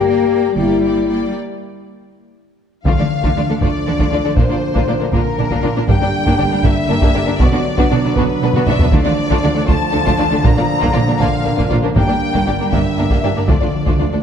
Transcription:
Already playing: G1 A#3 G4
0.07 A#3 D5 G5
0.31 A#3 D5 G5
0.57 G1 G3 A#3 E4 D5 G5
0.83 A#3 D5 G5
1.08 A#3 D5 G5
2.84 D2 D3 F3 A3 D4 F4 F5, taiko
2.98 D3 A3 D4 F4 D5
3.22 D3 A3 D4 F4, taiko
3.36 D2 D3 A3 D4 F4 D5
3.49 D3 A3 D4 A4
3.61 D2 D3 A3 D4 F4 D5, taiko
3.86 D2 D3 A3 D4 A4
3.99 D3 A3 D4 F4, taiko
4.11 D2 D3 A3 D4 F4 D5
4.25 D3 A3 D4 A4
4.36 A#1 A#2 A#3 D4 F4 C5, taiko
4.49 A#2 A#3 D4 F4 D5
4.74 A#2 A#3 D4 F4, taiko
4.88 A#1 A#2 A#3 D4 F4 D5
5.00 A#2 A#3 D4 A#4
5.12 A#1 A#2 A#3 D4 F4 A#4, taiko
5.38 A#1 A#2 A#3 D4 A#4
5.50 A#2 A#3 D4 F4, taiko
5.62 A#1 A#2 A#3 D4 F4 D5
5.76 A#2 A#3 D4 A#4
5.88 G1 G2 D3 G3 A#3 D4 G4 G5, taiko
6.01 G2 A#3 D4 G4 D5
6.26 G2 A#3 D4 G4, taiko
6.38 G1 G2 A#3 D4 G4 D5
6.51 G2 A#3 D4 A#4
6.64 G1 G2 A#3 D4 G4 E5, taiko
6.88 G1 G2 A#3 D4 A#4
7.00 G2 A#3 D4 G4, taiko
7.14 G1 G2 A#3 D4 G4 D5
7.26 G2 A#3 D4 A#4
7.40 B1 B2 F#3 B3 D4 F#4 D5, taiko
7.53 B2 B3 D4 F#4 D5
7.78 B2 B3 D4 F#4, taiko
7.90 B1 B2 B3 D4 F#4 D5
8.04 B2 B3 D4 B4
8.16 B1 B2 B3 D4 F#4 B4, taiko
8.42 B1 B2 B3 D4 B4
8.53 B2 B3 D4 F#4, taiko mid
8.66 B1 B2 B3 D4 F#4 D5 E5, taiko low-mid
8.79 B2 B3 D4 B4, taiko low
8.92 D2 D3 F3 A3 D4 F4 D5, taiko
9.05 D3 A3 D4 F4 D5
9.30 D3 A3 D4 F4, taiko
9.43 D2 D3 A3 D4 F4 D5
9.55 D3 A3 D4 A4
9.66 D2 D3 A3 D4 F4 A5, taiko
9.91 D2 D3 A3 D4 A4
10.04 A3 D4 F4, taiko
10.09 D3
10.18 D2 D3 A3 D4 F4 D5
10.31 D3 A3 D4 A4
10.43 A#1 A#2 A#3 D4 F4 A#5, taiko
10.57 A#2 A#3 D4 F4 D5
10.80 A#3 D4 F4, taiko
10.84 A#2
10.92 A#1 A#2 A#3 D4 F4 D5
11.07 A#2 A#3 D4 A#4
11.20 A#1 A#2 A#3 D4 F4 F5, taiko
11.44 A#1 A#2 A#3 D4 A#4
11.56 A#2 A#3 D4 F4, taiko
11.69 A#1 A#2 A#3 D4 F4 D5
11.82 A#2 A#3 D4 A#4
11.95 G1 G2 D3 G3 A#3 D4 G4 G5, taiko
12.07 G2 A#3 D4 G4 D5
12.33 G2 A#3 D4 G4, taiko
12.46 G1 G2 A#3 D4 G4 D5
12.59 G2 A#3 D4 A#4
12.72 G1 G2 A#3 D4 G4 E5, taiko
12.98 G1 G2 A#3 D4 A#4
13.10 G2 A#3 D4 G4, taiko
13.22 G1 G2 A#3 D4 G4 D5
13.36 G2 A#3 D4 A#4
13.47 D2 F3 A3 D4 F4 D5, taiko
13.61 D2 D3 A3 D4 F4 D5
13.71 D3
13.79 D3
13.86 D2 A3 D4 F4, taiko
13.94 D2 D3
13.99 D2 D3 A3 D4 F4 D5
14.09 D3 A3 D4 A4
14.13 D2 D3

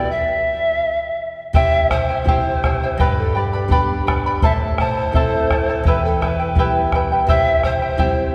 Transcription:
Already playing: E4 B4 D5 G5
0.11 E5
1.53 C3 E4 G4 C5 E5 G5, bombo low
1.90 E4 C5 E5 G5, bombo rim, bombo low
2.09 E4 C5 G5
2.24 C4 E4 G4, bombo low
2.28 E4 C5 E5 G5
2.64 E4 C5 E5 G5, bombo rim, bombo low
2.83 E4 C5 G5
2.98 G2 G4 B4 D5 G5 B5, bombo low
3.18 A4
3.35 G4 B4 D5 G5 B5
3.53 B4 D5 B5
3.68 G3 B3 D4 G4 B4 D5 G5, bombo low
3.72 B5
4.07 B4 D5 G5 B5, bombo rim, bombo low
4.26 B4 D5 B5
4.42 A2 E4 A4 C5 E5 A5, bombo low
4.78 E4 A4 C5 E5 A5, bombo rim, bombo low
4.98 E4 A4 A5
5.12 A3 C4 E4 C5 E5, bombo low
5.16 A4 A5
5.51 E4 A4 E5 A5, bombo rim, bombo low
5.69 E4 A4 A5
5.84 E2 E4 G4 B4 E5, bombo low
5.88 B4 G5
6.05 A4
6.21 E4 B4 E5 G5, bombo rim, bombo low
6.39 E4 B4 G5
6.55 G3 B3 E4 G4, bombo low
6.59 B4 E5 G5
6.92 E4 B4 E5 G5, bombo rim, bombo low
7.12 E4 B4 G5
7.27 C3 E4 G4 C5 E5 G5, bombo low
7.63 E4 C5 E5 G5, bombo rim, bombo low
7.82 E4 C5 G5
7.97 G3 C4 E4 G4 C5 E5 G5, bombo low

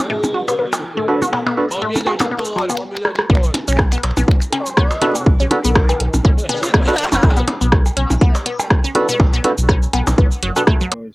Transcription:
0.10 A3
0.24 percussion blips, cabasa
0.34 F#4
0.48 B3, cabasa, percussion blips
0.59 B3
0.73 percussion blips, cabasa
0.97 A3
1.08 D4 F#4 A4 B4
1.22 F#4, percussion blips, cabasa
1.33 B3, percussion blips
1.46 B3, percussion blips
1.57 D4 F#4 A4 B4
1.71 cabasa
1.82 A3
1.96 percussion blips, cabasa
2.07 F#4, percussion blips
2.20 B3, percussion blips, cabasa
2.31 B3
2.45 cabasa
2.56 F#3
2.69 B3, percussion blips, cabasa
3.05 cross-stick
3.19 cross-stick
3.30 B1 B3, kick
3.43 B1, cabasa
3.54 closed hi-hat, percussion blips
3.68 B1 C#4, cabasa
3.79 kick, cross-stick, percussion blips
3.92 B3, cabasa
4.03 B1, closed hi-hat, percussion blips
4.17 B1 B3, percussion blips, cabasa
4.28 kick
4.42 cabasa
4.53 C#4, closed hi-hat, percussion blips
4.66 cabasa
4.77 B3, kick, cross-stick
4.91 cabasa, percussion blips
5.02 B3 D4 F#4 A4 B4, closed hi-hat, percussion blips
5.15 percussion blips, cabasa
5.26 B1, kick
5.40 B1 C#4, cabasa
5.51 D4 F#4 A4 B4, closed hi-hat, percussion blips
5.65 B1 B3, cabasa
5.75 kick, cross-stick, percussion blips
5.89 B3, percussion blips, cabasa
6.00 B1, closed hi-hat
6.14 B1, percussion blips, cabasa
6.25 B1 C#4, kick
6.38 cabasa
6.49 B3, closed hi-hat, percussion blips
6.63 cabasa, percussion blips
6.74 B3, kick, cross-stick
6.87 D4 F#4 A4 B4, cabasa
6.98 closed hi-hat
7.12 F#1 C#4, percussion blips, cabasa
7.23 B1, kick, percussion blips
7.37 B1 B3, cabasa
7.48 closed hi-hat, percussion blips
7.61 B1 B3, cabasa
7.72 kick, cross-stick
7.86 percussion blips, cabasa
7.97 B1 C#4, closed hi-hat
8.10 B1, percussion blips, cabasa
8.21 B3, kick
8.35 cabasa, percussion blips
8.46 B3, closed hi-hat
8.60 percussion blips, cabasa
8.70 kick, cross-stick
8.84 C#4, cabasa
8.95 D4 F#4 A4 B4, closed hi-hat, percussion blips
9.09 B3, cabasa
9.20 B1, kick, percussion blips
9.33 B1 B3, cabasa
9.44 D4 F#4 A4 B4, closed hi-hat, percussion blips
9.58 B1, cabasa
9.69 C#4, kick, cross-stick
9.82 cabasa
9.93 B1 B3, closed hi-hat, percussion blips
10.07 B1, percussion blips, cabasa
10.18 B1 B3, kick
10.32 cabasa
10.43 F#1 F#3, closed hi-hat
10.56 B3 D4 F#4 A4 B4, percussion blips, cabasa
10.67 A3, kick, cross-stick
10.81 F#3, cabasa

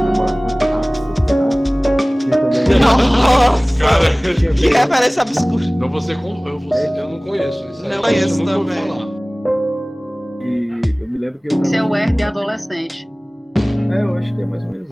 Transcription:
Already playing: D#1 D#3 F#3 C#4 F4 F#4 F5 F#5
0.14 shaker
0.27 shaker
0.49 shaker
0.60 D#4 D#5, cross-stick, closed hi-hat, shaker
0.83 shaker
0.94 shaker
1.16 G#1, kick, shaker
1.28 C#4 C#5, closed hi-hat, shaker
1.51 F#1, shaker
1.65 F#1, shaker
1.84 C#4 C#5, shaker
1.99 cross-stick, closed hi-hat, shaker
2.20 shaker
2.32 D#4 D#5, shaker
2.54 shaker
2.66 A#1 C#3 G#3 A#3 C4 A#4, kick, closed hi-hat, shaker
2.88 shaker
3.01 shaker
3.21 shaker
3.33 cross-stick, closed hi-hat, shaker
3.56 shaker
3.68 shaker
3.89 G#1, kick, shaker
4.01 kick, closed hi-hat, shaker
4.24 A#1, shaker
4.37 A#1, kick, shaker
4.57 shaker
4.72 cross-stick, closed hi-hat, shaker
4.93 shaker
5.05 shaker
5.27 shaker
5.37 F#2 F3 A#3 F#5
6.71 D#5
7.39 C#5
8.07 G#2 F#3 C#4 C#5
9.45 C5
10.83 kick, closed hi-hat
11.50 D#3 F#3 C#4, closed hi-hat
12.08 kick
12.18 closed hi-hat
12.90 closed hi-hat
13.55 A#2 G#3 C#4, kick, snare

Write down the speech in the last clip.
namorava com uma táxi, sei lá. Tinha também. Nossa! Cara, tinha Que referência obscura. não você eu, você- eu não conheço. Isso aí Não eu conheço nunca ouvi também. falar. E eu me lembro que eu tava. Esse é o de assistindo- adolescente. É, eu acho que é mais ou menos